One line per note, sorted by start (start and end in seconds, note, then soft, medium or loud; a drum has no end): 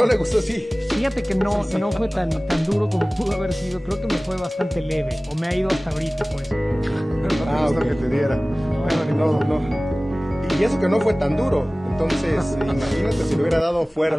0.11 0.30 G#1 loud
0.11 0.27 B4 loud
0.11 closed hi-hat medium
0.31 0.50 G#1 loud
0.31 0.69 A#4 medium
0.31 open hi-hat medium
0.51 closed hi-hat medium
0.71 1.48 G#1 loud
0.71 0.87 B4 medium
0.71 closed hi-hat medium
0.91 1.07 C#5 medium
0.91 snare loud
0.91 closed hi-hat medium
0.98 closed hi-hat medium
1.04 closed hi-hat medium
1.11 1.27 B4 medium
1.11 closed hi-hat medium
1.18 closed hi-hat medium
1.25 closed hi-hat medium
1.31 1.69 B4 medium
1.31 closed hi-hat medium
1.41 cross-stick loud
1.51 1.70 G#1 loud
1.51 closed hi-hat medium
1.71 1.87 C#5 loud
1.71 closed hi-hat medium
1.91 2.30 G#1 loud
1.91 2.29 D#5 medium
1.91 closed hi-hat medium
2.11 closed hi-hat medium
2.31 2.50 G#1 loud
2.31 2.47 C#5 medium
2.31 closed hi-hat medium
2.51 2.67 D#5 medium
2.51 snare loud
2.51 closed hi-hat medium
2.58 closed hi-hat medium
2.65 closed hi-hat medium
2.71 3.10 G#2 loud
2.71 2.87 E5 medium
2.71 closed hi-hat medium
2.91 3.29 F#5 medium
2.91 closed hi-hat medium
3.01 cross-stick loud
3.11 3.30 G#1 loud
3.11 closed hi-hat soft
3.16 closed hi-hat medium
3.21 closed hi-hat medium
3.26 closed hi-hat medium
3.31 3.50 F#1 loud
3.31 3.47 C#5 loud
3.31 closed hi-hat medium
3.51 3.90 F#1 loud
3.51 3.89 B4 medium
3.51 open hi-hat medium
3.71 closed hi-hat medium
3.91 4.39 F#1 loud
3.91 4.07 C#5 medium
3.91 closed hi-hat medium
4.11 snare loud
4.11 closed hi-hat medium
4.18 closed hi-hat medium
4.24 closed hi-hat medium
4.31 4.47 C#5 medium
4.31 closed hi-hat medium
4.38 closed hi-hat medium
4.44 closed hi-hat medium
4.51 4.89 C#5 medium
4.51 closed hi-hat medium
4.61 cross-stick loud
4.71 5.10 F#1 loud
4.71 closed hi-hat medium
4.91 5.07 D#5 loud
4.91 closed hi-hat medium
5.11 5.30 F#1 loud
5.11 5.49 E5 medium
5.11 closed hi-hat medium
5.11 open hi-hat medium
5.18 closed hi-hat medium
5.24 closed hi-hat medium
5.31 closed hi-hat medium
5.38 closed hi-hat medium
5.44 closed hi-hat medium
5.51 5.90 F#1 loud
5.51 5.67 D#5 medium
5.51 closed hi-hat medium
5.71 5.87 E5 medium
5.71 snare loud
5.71 closed hi-hat medium
5.91 6.30 F#1 loud
5.91 6.29 D#5 medium
5.91 closed hi-hat medium
5.96 closed hi-hat medium
6.01 closed hi-hat medium
6.06 closed hi-hat medium
6.11 closed hi-hat soft
6.18 cross-stick medium
6.18 closed hi-hat medium
6.24 closed hi-hat medium
6.31 6.50 F#1 loud
6.31 6.47 C#5 medium
6.31 closed hi-hat soft
6.38 closed hi-hat medium
6.45 closed hi-hat medium
6.51 6.70 G#1 loud
6.51 7.49 G#2 loud
6.51 6.67 B4 loud
6.71 6.90 G#1 loud
6.71 7.69 B2 medium
6.71 7.09 A#4 medium
6.91 7.91 D#3 medium
7.11 7.88 G#1 loud
7.11 7.27 B4 medium
7.31 8.31 A#2 medium
7.31 7.47 C#5 medium
7.31 snare loud
7.51 8.10 G#2 medium
7.51 7.67 B4 medium
7.71 8.30 B2 medium
7.71 8.09 B4 medium
7.81 cross-stick loud
7.91 8.10 G#1 loud
8.11 9.10 G#2 medium
8.11 8.27 C#5 loud
8.31 8.70 G#1 loud
8.31 9.30 B2 medium
8.31 8.69 D#5 medium
8.52 9.51 D#3 medium
8.71 8.90 G#1 loud
8.71 8.87 C#5 medium
8.91 9.71 A#3 medium
8.91 9.07 D#5 medium
8.91 snare loud
9.11 9.50 G#2 loud
9.11 9.71 G#2 medium
9.11 9.27 E5 medium
9.31 9.71 B2 medium
9.31 9.69 F#5 medium
9.41 cross-stick medium
9.51 9.70 G#1 loud
9.71 9.90 F#1 loud
9.71 10.70 F#2 medium
9.71 9.87 C#5 loud
9.91 10.30 F#1 loud
9.91 10.90 C#3 medium
9.91 10.29 B4 medium
10.11 11.11 F#3 medium
10.31 10.79 F#1 loud
10.31 10.47 C#5 medium
10.51 11.51 C#4 medium
10.51 10.67 D#5 medium
10.51 snare loud
10.71 11.29 F#2 medium
10.71 10.87 C#5 medium
10.91 11.50 C#3 medium
10.91 11.29 C#5 medium
11.01 cross-stick medium
11.11 11.50 F#1 loud
11.31 12.30 F#2 medium
11.31 11.47 D#5 loud
11.51 11.70 F#1 loud
11.51 12.50 C#3 medium
11.51 11.89 E5 medium
11.71 12.71 F#3 medium
11.91 12.30 F#1 loud
11.91 12.07 D#5 medium
12.11 12.91 C#4 medium
12.11 12.27 E5 medium
12.11 snare loud
12.31 12.70 F#1 loud
12.31 12.91 F#2 medium
12.31 12.69 D#5 medium
12.51 12.91 C#3 medium
12.61 cross-stick medium
12.71 12.90 F#1 loud
12.71 12.87 C#5 medium
12.91 13.10 G#1 loud
12.91 13.61 G#2 loud
12.91 13.07 B4 loud
12.91 closed hi-hat medium
13.11 13.30 G#1 loud
13.11 13.61 B2 medium
13.11 13.49 A#4 medium
13.11 open hi-hat medium
13.31 13.61 D#3 medium
13.31 closed hi-hat medium
13.51 13.61 G#1 loud
13.51 13.61 B4 medium
13.51 closed hi-hat medium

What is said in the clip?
no le gustó, sí. Fíjate que no, no fue tan, tan duro como pudo haber sido. Creo que me fue bastante leve. O me ha ido hasta ahorita, pues. No te Ah, gustó que te diera. No. bueno, ni No, modo. no. Y eso que no fue tan duro. Entonces, eh, imagínate si lo hubiera dado A fuerte.